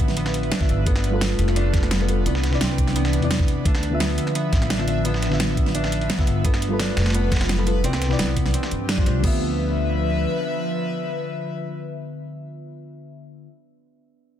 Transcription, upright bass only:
Already playing: A1
0.69 G1
1.39 F1
2.26 C2
2.61 C2
3.22 E2
3.65 D2
4.53 A1
6.27 G1
6.97 F1
7.84 C2
8.19 C2
8.71 G2
9.06 C2
9.24 D2

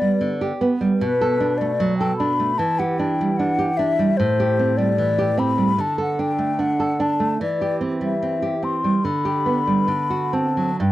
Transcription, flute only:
Already playing: D5
0.98 B4
1.58 D5
1.98 G5
2.17 B5
2.58 A5
2.79 F#5
2.98 G5
3.37 F#5
3.77 E5
4.17 C5
4.77 D5
5.39 B5
5.81 A5
6.01 F#5
6.20 G5
6.60 F#5
7.01 A5
7.42 D5
8.04 E5
8.64 C6
9.04 B5
10.34 A5
10.81 G5

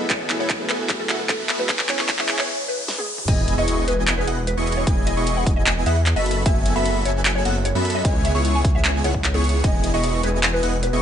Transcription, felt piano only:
0.00 F#3 A3 B3 E4 G#4
0.29 F#3 A3 B3 E4 G#4
0.59 F#3 A3 B3 E4 G#4
0.88 F#3 A3 B3 E4 G#4
1.18 F#3 A3 B3 E4 A4
1.58 F#3 A3 B3 E4 G#4
1.88 E3 G#3 B3 C#4 G#4
2.18 E3 G#3 B3 C#4 G#4

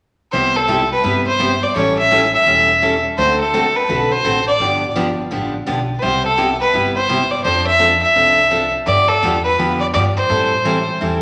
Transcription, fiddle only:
0.33 C5
0.56 A4
0.92 B4
1.28 C5
1.63 D5
1.76 C#5
1.99 E5
2.35 E5
3.18 C5
3.41 A4
3.77 B4
4.12 C5
4.48 D5
5.99 B4 C5
6.25 A4
6.61 B4
6.96 C5
7.31 D5
7.44 C5
7.67 E5
8.03 E5
8.87 D5
9.09 A4
9.44 B4
9.80 D5
9.94 D5
10.17 C5

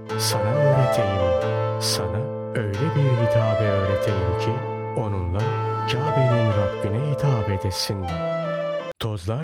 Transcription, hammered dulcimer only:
Already playing: C5 D5 E5
0.09 A4
0.32 C5
0.54 D5
0.71 E5 G5
0.98 D5
1.22 C5
1.43 A4
1.92 C5
2.77 A4
3.01 C5
3.22 D5
3.44 E5
3.66 D5
3.90 C5
4.12 A4
4.19 A4
4.25 A4
4.33 A4
4.39 A4
4.48 A4
4.57 A4
4.63 A4
5.44 A4
5.50 A4
5.58 A4
5.65 A4
5.73 A4
5.79 A4
5.86 A4
5.95 A4
6.07 E5
6.26 E5
6.32 D5
6.53 C5
7.19 C5
7.23 A4
8.12 E5
8.45 D5
8.80 C5

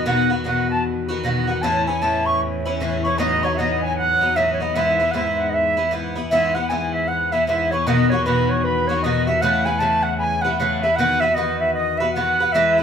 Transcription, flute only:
0.06 F#5
0.46 F#5
0.70 A5
1.48 F#5
1.62 A5
1.87 G#5
2.02 A5
2.26 C#6
3.05 C#5
3.20 D#5
3.45 C#5
3.59 D#5
3.83 G#5
3.98 F#5
4.36 E5
4.53 C#5
4.61 D#5
4.76 E5
5.11 E5 F#5
5.49 D#5 E5
6.30 E5
6.55 F#5
6.69 G#5
6.93 E5
7.08 F#5
7.32 E5
7.47 E5
7.71 C#5
7.86 D#5
8.10 C#5
8.25 B4
8.49 C#5
8.64 B4
8.87 C#5
9.02 D#5
9.26 E5
9.41 F#5
9.65 G#5
9.79 A5
10.03 F#5
10.18 G#5
10.42 F#5
10.57 F#5
10.81 E5
10.96 F#5
11.20 E5
11.35 D#5
11.60 E5
11.74 D#5
11.98 E5
12.13 F#5
12.52 E5

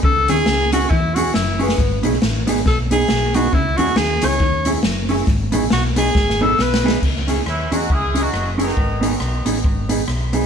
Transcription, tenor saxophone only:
0.04 A4
0.30 G#4
0.73 F#4
0.90 E4
1.15 F#4
1.35 E4
1.63 B3
2.67 A4
2.92 G#4
3.36 F#4
3.54 E4
3.77 F#4
3.97 G#4
4.26 C#5
5.73 F#4
5.98 G#4
6.43 A4
6.61 B4

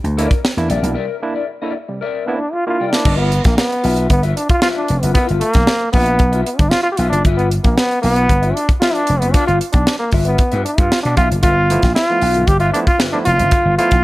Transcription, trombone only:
2.26 B3
2.39 D4
2.53 F4
2.67 F4
2.91 D4
3.18 B3
3.45 A#3
3.58 B3
4.10 B3
4.37 D4
4.50 F4
4.62 F4
4.76 D4
5.01 B3
5.14 B3
5.40 A#3
5.92 B3
6.44 B3
6.57 D4
6.70 F4
6.83 F4
6.92 G4
6.97 F4
7.10 D4
7.37 B3
7.64 A#3
7.77 B3
8.02 B3
8.54 D4
8.80 F4
8.94 D4
9.20 B3
9.33 D4
9.47 F4
9.72 D4
9.99 A#3
10.26 B3
10.65 D4
10.79 F4
11.03 D4
11.17 F4
11.43 F4
11.95 F4
12.47 G4
12.60 F4
12.73 D4
12.87 F4
13.12 D4
13.25 F4
13.78 F4

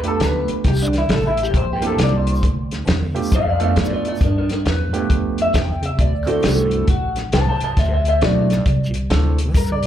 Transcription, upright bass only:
Already playing: E2
0.20 D2
0.48 muted upright bass stroke
0.65 C2
1.09 A1
1.54 A#1
1.98 C2
2.43 D2
2.88 E2
3.32 F2
3.77 A2
4.21 G2
4.66 E2
5.10 F2
5.54 E2
5.99 D2
6.44 C2
6.88 A1
7.33 C2
7.61 muted upright bass stroke
7.77 D2
8.22 B1
8.66 C2
9.10 D2
9.55 G2

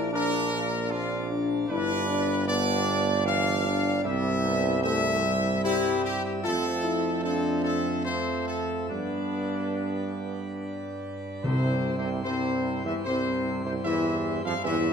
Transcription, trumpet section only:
0.13 A#4
0.91 F4
1.69 B4
2.47 D5
3.26 F5
4.05 E5
4.84 E5
5.64 E4
6.04 G4
6.25 G4
6.43 A4
7.24 A4
7.64 A4
8.05 C5
8.47 A4
8.89 D4
11.44 C5
11.98 C5
12.24 C5
12.85 E5
13.04 C5
13.65 C5
13.85 E5
14.45 F5
14.65 E5

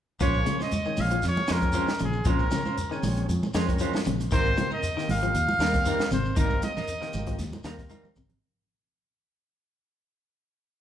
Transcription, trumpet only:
0.22 C#5
0.62 D#5
1.01 F5
1.28 C#5
1.52 A#4
2.04 G#4
2.29 A#4
4.33 C5
4.73 D#5
5.11 F5
6.13 C5
6.39 A#4
6.64 D#5

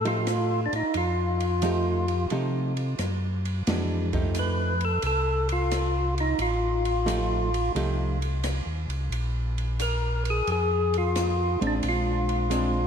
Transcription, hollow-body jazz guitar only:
0.05 F3 A3 D#4 G4
1.63 F3 A3 D#4 G4
2.31 F3 A3 D#4 G4
3.68 E3 G#3 D4 F#4
4.13 F3 A3 D#4 G4
7.06 F3 A3 D#4 G4
7.76 F3 A3 D#4 G4
11.61 G#3 C4 D4
12.50 G#3 C4 D4

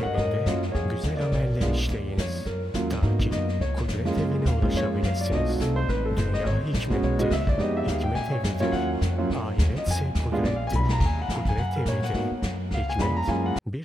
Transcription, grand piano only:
0.03 D#5 F#5
0.15 D#5
0.19 A#4
0.47 F#3 A#3 C#4 F4
0.72 G#4 C#5
1.17 A#4 D5
1.61 G#3 B3 D4 F4
2.20 C#5
2.47 A#4
2.75 F#3 A#3 C#4 F4
3.02 A#3 B3 D#4 F#4
3.32 D#5
3.61 C#5
4.05 G#3 A#3 C#4 F4
4.48 F5
4.62 G#3 A#3 C#4 F4
4.77 C#5
5.05 F5
5.21 D5
5.31 A3 C4 D#4 F#4 D#5
5.49 F#4
5.61 A4
5.76 C5
5.89 B4
6.05 A4
6.18 C5
6.34 D#5
6.46 C#5
6.90 G#3 B3 C#4 F#4
7.04 C#5
7.19 G#3 B3 C#4 F#4 D#5
7.33 E5
7.49 D5
7.58 G#3 B3 D#4 G4 D#5
7.77 E5
7.87 F5
8.04 G5
8.15 G#5
8.32 C#5
8.60 F#3 A#3 C#4 F4 C#5
8.72 F#5
9.18 F#3 A#3 C#4 F4
9.78 D#5
9.91 G#5
10.32 G#3 B3 D4 F4
10.46 D5
10.56 F5
10.67 G#5
10.76 B5
10.92 A#5
11.06 G#5
11.22 F#5
11.33 F5
11.49 G#5
11.59 F#5
11.76 A#4
11.88 C#5
12.04 F#5
12.14 A#3 B3 D#4 F#4
12.74 F5
12.90 G#5
12.99 G#3 B3 D4 F4 B5
13.17 A#5
13.27 G#3 A#3 C#4 F4 G#5
13.46 F#5

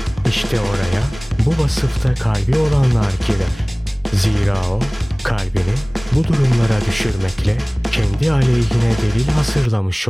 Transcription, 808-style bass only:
0.18 D1
1.39 B1
1.69 A1
3.21 A1
3.86 F#1
4.24 B1
4.43 E1
5.19 E1
5.57 E1
6.24 D1
7.47 B1
7.76 A1
9.28 A1

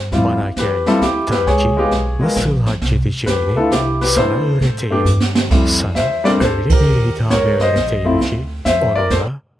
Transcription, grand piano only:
0.12 G3 C4 E4 F4
0.58 G4 B4
0.87 G3 C4 E4 F4 A4
1.03 E4 G4
1.32 G4 B4
1.47 G#4 C#5
1.77 G#3 B3 F4 G4
2.21 G#3 B3 F4 A#4
3.26 G4 B4
3.56 A3 B3 D4 E4 F4 A4
3.72 E4 G4
4.01 G4 B4
4.16 A3 B3 D4 E4 A4 C5
4.91 A3 B3 D4 G4
5.51 G3 A3 C4 E4
5.95 C5 E5
6.24 G3 A3 C4 D4 A#4 D5
6.41 A4 C5
6.72 G4 A#4
7.31 A#4 C#5
7.61 C5 D#5
8.04 F3 A3 C4 E4
8.65 C5 E5
8.95 A#4 D5
9.11 A4 C5

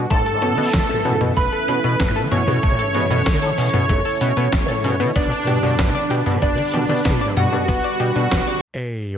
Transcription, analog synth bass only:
0.10 B1
0.42 B2
0.58 B2
0.74 B1
1.05 B2
1.21 B2
1.37 B1
1.68 B2
1.84 B2
2.00 B1
2.32 B2
2.47 B2
2.63 B1
2.95 B2
3.10 B2
3.26 B1
3.58 B2
3.74 B2
3.89 B1
4.21 B2
4.37 B2
4.53 B1
4.84 B2
5.00 B2
5.16 B1
5.47 B2
5.63 B2
5.79 B1
6.10 B2
6.26 B2
6.42 B1
6.74 B2
6.89 B2
7.05 B1
7.37 B2
7.53 B2
7.68 B1
8.00 B2
8.16 B2
8.32 B1

